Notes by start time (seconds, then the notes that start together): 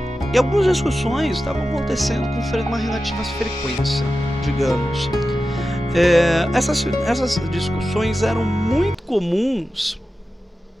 Already playing: B1 C#3 F#3 B3 C#4 D#4 F#4 B4 D#5 A#5 C#6
0.20 C#2 C#3 F4 G#4 C#5 F5 C#6
0.65 G#3 C#4
0.88 C#2
1.10 C#3 D#4
1.32 F4
1.55 C#2 G#3 G#4 D#5
1.77 C#5
1.99 C#2 C#3 F4 D#5 D#6, reverse cymbal
2.22 F5
2.44 C#4
2.66 F#5
2.89 G#3 F4 G#5
3.12 A#5
3.34 G#4
3.78 C#2 C#3 G#4 C#5 F5 C#6, downlifter
4.24 C#4
4.46 C#2
4.67 G#3 C#4 F4 A#4
5.13 B1 G#4
5.57 G#3 C#4 F4
6.02 C#2 C#4 C#5
6.46 G#3 C#4 F4
6.69 B4
6.92 C#4 C#5
7.36 F#1 F#3 A#4 E5 F#5
7.82 C#4
8.04 F#1
8.25 E4 F#4 A#4
8.71 F#1 A#4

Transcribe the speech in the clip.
e algumas discussões estavam acontecendo com uma relativa frequência, digamos. É, essas, essas discussões eram muito comuns